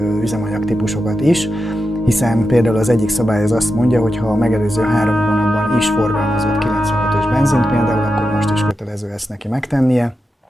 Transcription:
Already playing: G#1 G#2 G#3 D#4 A#4
4.74 D#4
5.68 D#4
6.15 C#4
6.61 D#4
7.55 C#4
8.46 D#4

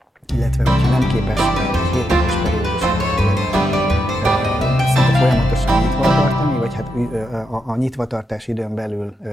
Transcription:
0.29 C2 C3
0.66 E3 G3 C4 E4 A4 C5 G5
0.84 C4 D4 E4 F#4
1.01 G1 G2 E4 G4
1.37 E3 G3 C4 E4 G4 C5 D5 G5
1.56 C4 E4 G4 B4
1.74 F2 A4 C5
1.93 F4 A4
2.09 D2 F3 A3 C4 F4 G4 C5 A5
2.28 G4 B4
2.45 E2 F4 A4
2.64 G4 B4
2.81 F2 A3 C4 F4 A4 C5 A5
3.00 A4 C#5
3.17 G2 G4 B4
3.36 A4 C5
3.53 F2 D3 G3 B3 D4 G4 B4 D5 E5 G5
3.72 B4 D5
3.90 E2 A2 G4 B4
4.08 A4 C5
4.25 D2 B2 G3 B3 D4 G4 B4 D5 G5
4.44 B4 D#5
4.61 C2 C3 C5 E5
4.79 E5 G5
4.95 E3 G3 C4 E4 C5 E5 G5 A5
5.15 C4 E4 D5 F5
5.31 G1 G2 C5 E5
5.67 E3 G3 C4 E4 C5 G5
5.86 C4 E4
6.03 C2 C3 E3 G3 C4 E4 C5 E5 G5
6.08 E4 G4

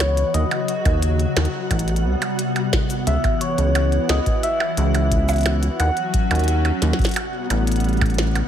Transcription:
Already playing: C#2 E3 B3 E4 F#4 F#5
0.00 C#5, snare, closed hi-hat, percussion blips
0.17 closed hi-hat
0.34 D#2 C#3 F#3 F#4 D#5, closed hi-hat
0.51 closed hi-hat, percussion blips
0.68 closed hi-hat
0.85 D#2, kick, closed hi-hat, percussion blips
1.02 closed hi-hat
1.20 closed hi-hat
1.36 D#2, snare, closed hi-hat, percussion blips
1.45 closed hi-hat
1.71 A1 C3 G3 B3, kick, closed hi-hat, percussion blips
1.79 closed hi-hat
1.88 closed hi-hat
1.96 closed hi-hat
2.05 C2
2.22 closed hi-hat, percussion blips
2.39 closed hi-hat
2.56 closed hi-hat, percussion blips
2.73 kick, snare, closed hi-hat
2.90 closed hi-hat, shaker
3.07 C#2 E3 E4 E5, closed hi-hat
3.24 kick, closed hi-hat, percussion blips
3.41 C#5, closed hi-hat
3.58 C#2, closed hi-hat
3.75 closed hi-hat, percussion blips
3.92 closed hi-hat
4.09 C#2 D#5, snare, closed hi-hat, percussion blips
4.26 kick, closed hi-hat
4.43 E5, closed hi-hat
4.60 percussion blips
4.77 C#2, closed hi-hat
4.95 closed hi-hat, percussion blips
5.12 kick, closed hi-hat
5.29 closed hi-hat, percussion blips, shaker
5.31 closed hi-hat
5.33 closed hi-hat
5.36 closed hi-hat
5.38 closed hi-hat
5.41 closed hi-hat
5.43 snare, closed hi-hat
5.46 closed hi-hat, percussion blips
5.63 closed hi-hat
5.80 D#2 F#3 C#4 F#4 F#5, closed hi-hat, percussion blips
5.97 closed hi-hat
6.14 kick, closed hi-hat
6.31 D#2, closed hi-hat, percussion blips
6.35 closed hi-hat
6.39 closed hi-hat
6.44 closed hi-hat
6.48 closed hi-hat
6.65 closed hi-hat, percussion blips
6.82 D#2, snare, closed hi-hat
6.93 snare
6.99 kick, closed hi-hat
7.02 closed hi-hat
7.04 snare, closed hi-hat
7.06 closed hi-hat
7.09 closed hi-hat
7.11 closed hi-hat
7.14 C3 G3 B3, closed hi-hat
7.16 closed hi-hat, percussion blips
7.50 A1, closed hi-hat, percussion blips
7.67 closed hi-hat
7.72 closed hi-hat
7.76 closed hi-hat
7.80 closed hi-hat
7.84 closed hi-hat
7.89 closed hi-hat
7.93 closed hi-hat
7.97 closed hi-hat
8.01 kick, closed hi-hat, percussion blips
8.06 closed hi-hat
8.10 closed hi-hat
8.14 closed hi-hat
8.18 snare, closed hi-hat
8.27 closed hi-hat
8.31 closed hi-hat
8.35 closed hi-hat, percussion blips

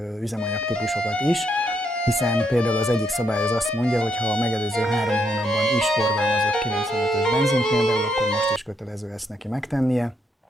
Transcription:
0.39 D#5
0.76 F5
1.12 F#5
1.48 G#5
1.66 F#5
1.85 F5
2.21 D#5
2.40 C#5
2.58 D5
2.94 D#5
3.12 F5
3.30 D5
3.65 D#5
3.84 F5
4.01 F#5
4.73 A#4 F5
4.91 F#5
5.09 C5 G#5
5.27 A#5
5.45 C#5 C6
5.81 D#5 A#5
6.00 C#5
6.18 C5 G#5
6.53 A#4 F#5
6.71 G#4
6.89 A4 F5
7.25 A#4 C6
7.33 C#6
7.41 C5 C6
7.49 C#6
7.57 A4 C6
7.65 C#6
7.73 C6
7.80 C#6
7.89 C6
7.96 A#4 C#6
8.04 C6
8.15 C5
8.32 C#5 A#5

